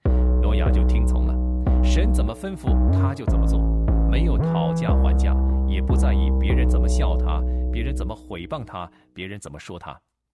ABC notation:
X:1
M:4/4
L:1/16
Q:1/4=149
K:Ador
V:1 name="808-style bass" clef=bass
B,,,6 B,,,8- B,,,2 | B,,,6 z4 B,,,2 F,,2 z2 | A,,,6 A,,,4- A,,, E,4- E, | C,,8- C,,2 C,,6 |
B,,,16 | z16 |]